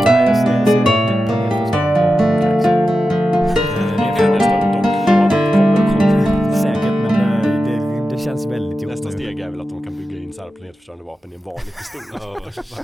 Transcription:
0.06 B2 E5
0.26 G#3
0.46 D4
0.66 G#4 D5
0.86 A2 C#5
1.08 G3
1.29 A#3
1.51 G4
1.73 D3 D5
1.95 F3
2.19 A3
2.42 F4
2.64 F3 F4
2.88 A3
3.10 F3
3.33 F4
3.56 D3 A#4
3.76 G3
3.98 A#3
4.19 G3 A4
4.40 A#3 G4
4.61 G3
4.84 A#3
5.07 G3 F4
5.30 D3 E4
5.53 G3
5.76 A3
6.00 G3 G4
6.26 A3
6.52 G3
6.75 D3
6.82 A3
7.09 A3
7.14 G3
7.43 D4

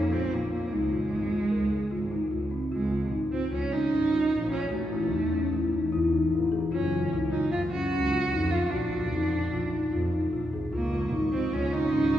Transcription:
Already playing: F2 A#3
0.12 C4 F4
0.31 A#1 A#3 F4
0.51 A#3 F4
0.71 C#2 G#3 D#4
0.91 F4
1.11 G#1 D#4
1.31 F4
1.51 C#2 A#4
1.71 G#4
1.91 G#1 F4
2.11 D#4
2.31 C#2 F4
2.51 C4
2.72 C#2 G#3 F4
2.91 F4
3.11 G#1 D#4
3.32 C4 F4
3.52 C#2 C#4 F4
3.72 C#4 D#4
3.92 G#1 C#4
4.12 F4
4.32 A#1 D#4
4.52 C#4 F4
4.72 A1 A3 F#4
4.92 E4
5.12 E2 D#4
5.32 C#4
5.52 A1 E4
5.72 D#4
5.92 E2 E4
6.12 D#4
6.32 A1 E4
6.52 G#4
6.72 F#1 C#4 F4
6.92 F4
7.13 C#2 D#4
7.31 D#4 F4
7.52 F#1 F4
7.71 C#4 F#4
7.92 C#2 C#4
8.12 F4
8.32 F2 D#4
8.51 F4
8.71 A#1 D4 F#4
8.93 F4
9.12 F2 D#4
9.33 D4
9.53 A#1 F4
9.73 D#4
9.93 F2 F4
10.13 D#4
10.33 A#1 F4
10.52 C2 G#4
10.72 C#2 A#3 F4 D#5 C#6
10.93 F4
11.13 G#1 D#4
11.32 C4 F4
11.53 C#2 C#4 F4
11.73 C#4 D#4
11.92 G#1 C#4
12.13 F4

